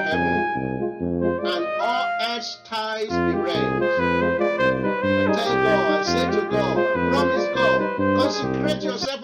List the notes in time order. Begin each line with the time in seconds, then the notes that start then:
Already playing: G5
0.12 F2 G#5
0.35 G#3 F4
0.56 C2
0.79 G#3 F4
1.00 F2
1.21 G#3 F4 C5
1.39 G#3 F4 D5
1.58 D#5
1.80 F5
3.10 F2 F4
3.33 G#3 F4 G4
3.53 C2 G#4
3.78 G#3 F4 C5
3.98 F2 B4
4.20 G#3 F4 C5
4.39 G#3 F4 D5
4.58 C2 C5
4.83 G3 D#4 B4
5.02 G2 C5
5.27 G3 D#4 G#4
5.45 C2 G4
5.69 G3 D#4
5.87 G3 D#4
6.06 F2 F4
6.29 G#3 F4 G4
6.49 C2 G#4
6.75 G#3 F4 C5
6.95 F2 B4
7.15 G#3 F4 C5
7.34 G#3 F4 D5
7.54 C2 C5
7.78 G3 D#4 B4
7.98 G2 C5
8.21 G3 D#4 G#4
8.25 G#4
8.32 G#4
8.42 C2 G4
8.62 G3 D#4
8.81 G3 D#4
9.02 F2 F4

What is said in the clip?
heaven, and all earth's ties be rent. I tell God and say to God and promise God Consecrate yourself